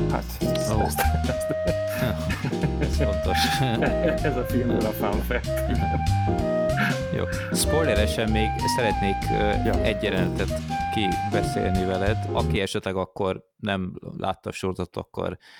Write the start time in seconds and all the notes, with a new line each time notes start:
0.09 A#1, ride
0.41 C2 F3 A#3 D#4 G4 D#5, hi-hat pedal, ride
0.61 ride
0.73 D2 G5, ride
0.95 G5
1.04 D#2, hi-hat pedal, ride
1.08 F5
1.24 D#5, snare, ride
1.36 F2
1.67 G2, hi-hat pedal, ride
1.87 ride
1.98 D#2, ride
2.19 snare
2.29 G2, hi-hat pedal, ride
2.40 snare
2.51 F3 A#3 D#4 G4, snare
2.61 C2, ride
2.82 snare
2.92 D2, hi-hat pedal, ride
2.98 D#5
3.13 ride
3.23 D#2, ride
3.28 G5
3.44 G5, snare, ride
3.55 C2, hi-hat pedal
3.75 F3 A#3 D#4 G4, ride
3.80 F5
3.86 A#1 D#5, ride
4.18 G#1 F5, hi-hat pedal, ride
4.41 C5
4.49 G1, ride
4.69 F3 A#3 D#4 G4
4.81 A1, hi-hat pedal, ride
5.00 G3 C4 F4 G#4
5.12 A#1, ride
5.44 C2 D#5, hi-hat pedal, ride
5.66 F5
5.75 D#2 G5, ride
5.98 G5
6.06 G2 G5, hi-hat pedal, ride
6.27 F3 A#3 D#4 G4 F5, kick
6.38 A#2 D#5, ride
6.69 C3, hi-hat pedal, ride
6.73 F5
6.90 C5, snare, ride
7.00 F2
7.32 G2, hi-hat pedal, high tom
7.51 F3 A#3 D#4 G4, high tom
7.64 F2 D5, kick, crash
7.84 D#5, ride
7.96 D#2 G#3 D4 G4 A#4, hi-hat pedal, ride
8.16 F5, muted upright bass stroke
8.27 C2 G5, ride
8.59 G1 A#5, hi-hat pedal, ride
8.79 G#5, ride
8.90 A#1, ride
8.94 G5
9.22 G#1, hi-hat pedal, ride
9.26 G5
9.42 kick
9.53 G1, ride
9.57 F5
9.73 G3 C4 F4 G#4 D#5, kick, ride
9.85 A#1, hi-hat pedal
10.05 G#3 D4 G4 A#4, ride
10.16 C2 F3 A#3 D#4 G4, ride
10.37 snare
10.48 D#2 D#5, hi-hat pedal, ride
10.58 snare
10.68 G5, snare, ride
10.79 F2, ride
11.01 G5
11.11 G2, hi-hat pedal, ride
11.31 D#3 G#3 D4 F4 F5, snare, ride
11.43 C3, ride
11.53 A#2
11.64 F2
11.74 A#2, hi-hat pedal, ride
11.94 ride
12.06 G2, ride
12.28 C4 F4 G4 G#4
12.37 D#2, hi-hat pedal, mid tom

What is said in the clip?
Hát ez, oh. ez, ez, ez fontos. ez a filmről a fun fact. Jó. Spoileresen még szeretnék ja. egy jelenetet kibeszélni veled. Aki esetleg akkor nem látta a sorozatot, akkor